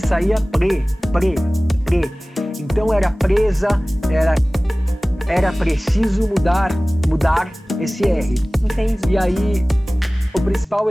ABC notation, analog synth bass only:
X:1
M:4/4
L:1/16
Q:1/4=90
K:G#m
V:1 name="Analog synth bass" clef=bass
G,,,3 G,,,3 B,,,2 D,,3 D,, z4 | G,,,3 F,,,3 G,,,2 B,,,3 B,,,3 A,,,2 | G,,,3 G,,,3 B,,,2 D,,3 D,, z4 | G,,,3 F,,,3 G,,,2 B,,,3 B,,,3 A,,,2 |]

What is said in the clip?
saía pre, pre, pre. Então era presa, era era preciso mudar, mudar esse Entendi. R. Entendi. E aí o principal